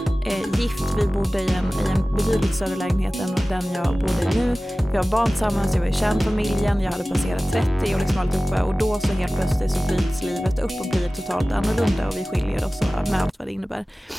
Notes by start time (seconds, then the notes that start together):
Already playing: C#4 F#4 B4 C#6
0.06 kick, closed hi-hat
0.30 snare, open hi-hat
0.44 cross-stick, closed hi-hat
0.53 kick, snare, closed hi-hat
0.77 F#1, open hi-hat
0.91 closed hi-hat
1.01 F#1 C#5, kick, closed hi-hat
1.25 kick, open hi-hat
1.39 closed hi-hat
1.48 F#1, kick, snare, closed hi-hat
1.72 F#1, open hi-hat
1.86 cross-stick, closed hi-hat
1.95 kick, closed hi-hat
2.09 F#1
2.19 open hi-hat
2.33 E4, cross-stick, closed hi-hat
2.42 E4, kick, snare, closed hi-hat
2.60 G#5
2.66 C#4, open hi-hat
2.80 C#4, closed hi-hat
2.90 kick, closed hi-hat
3.14 B3, open hi-hat
3.27 B3, closed hi-hat
3.37 kick, snare, closed hi-hat
3.49 F#5
3.61 open hi-hat
3.75 cross-stick, closed hi-hat
3.84 F#1 C#4, kick, closed hi-hat
3.98 A1
4.08 snare, open hi-hat
4.22 F#2 E4, cross-stick, closed hi-hat
4.31 F#1, kick, snare, closed hi-hat
4.55 open hi-hat
4.69 closed hi-hat
4.79 F#1, kick, closed hi-hat
5.02 kick, open hi-hat
5.16 closed hi-hat
5.26 F#1, kick, snare, closed hi-hat
5.50 F#1, open hi-hat
5.64 cross-stick, closed hi-hat
5.73 kick, closed hi-hat
5.87 F#1
5.97 open hi-hat
6.11 E4, cross-stick, closed hi-hat
6.20 F#1, kick, snare, closed hi-hat
6.44 F#1 C#4, open hi-hat
6.58 C#4, closed hi-hat
6.68 kick, closed hi-hat
6.82 E1
6.92 open hi-hat
7.05 C#4, closed hi-hat
7.15 F#1, kick, snare, closed hi-hat
7.39 open hi-hat
7.53 F#2 E4, cross-stick, closed hi-hat
7.62 kick, closed hi-hat
7.86 F#1, snare, open hi-hat
8.00 cross-stick, closed hi-hat
8.09 kick, snare, closed hi-hat
8.23 F#1
8.33 open hi-hat
8.47 closed hi-hat
8.57 F#1 D#5, kick, closed hi-hat
8.80 kick, open hi-hat
8.94 closed hi-hat
9.04 F#1, kick, snare, closed hi-hat
9.28 F#1, open hi-hat
9.42 cross-stick, closed hi-hat
9.51 kick, closed hi-hat
9.65 F#1
9.75 open hi-hat
9.89 E4, cross-stick, closed hi-hat
9.98 E4, kick, snare, closed hi-hat
10.22 C#4, open hi-hat
10.36 C#4, closed hi-hat
10.46 kick, closed hi-hat
10.69 B3, open hi-hat
10.83 B3, closed hi-hat
10.93 kick, snare, closed hi-hat
11.17 open hi-hat
11.31 cross-stick, closed hi-hat
11.40 F#1 C#4, kick, closed hi-hat
11.54 A1
11.64 snare, open hi-hat
11.78 F#2 E4, cross-stick, closed hi-hat
11.87 F#1 E4, kick, snare, closed hi-hat
12.11 open hi-hat
12.25 closed hi-hat
12.35 F#1, kick, closed hi-hat
12.58 kick, open hi-hat
12.72 closed hi-hat
12.82 F#1, kick, snare, closed hi-hat
13.06 F#1, open hi-hat
13.20 cross-stick, closed hi-hat